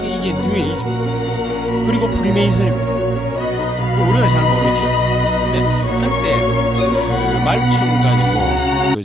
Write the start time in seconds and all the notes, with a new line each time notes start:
Already playing: F#1 F#2 A#3 F#4 C#5 F#5
0.18 C#4 A#4
0.39 A#3 F#4 B4
0.61 C#4 A#4
0.82 A#1 A#2 A#3 F#4 A#4 F#5
1.05 C#4 A#4
1.27 A#3 F#4
1.47 C#4 A#4
1.68 A#3 F#4 B5
1.89 C#4 A#4
2.10 A#3 F#4 C#5 A#5
2.32 C#4 A#4
2.52 A#3 F#4
2.74 C#4 A#4
2.95 A#3 F#4
3.16 C#4 A#4
3.37 B1 B2 B3 F#4 D#5 B5
3.58 D#4 B4
3.79 B3 F#4 F5
3.99 D#4 B4
4.20 B3 F#4 D#5
4.41 D#4 B4
4.61 B3 F#4
4.82 D#4 B4
5.03 B3 F#4
5.23 D#4 B4
5.44 B3 F#4
5.64 D#4 B4
5.84 A#1 A#2 A#3 F#4 C#5 C#6
6.06 C#4 A#4
6.27 A#3 F#4
6.48 C#4 A#4
6.70 A#3 F#4
6.77 D#6
6.86 C#6
6.90 C#4 A#4 B5
7.03 C#6
7.11 B1 B2 B3 F#4 F#5 B5
7.33 D4 B4
7.53 B3 F#4
7.75 D4 B4
7.97 B3 F#4
8.19 D4 B4
8.40 C#2 C#3 C#4 F#4 A#5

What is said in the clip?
게 이게 뉴에이지입니다. 그리고 프리메이슨입니다. 우리는 잘 모르지요. 근데 한때 그 말춤 가지고 그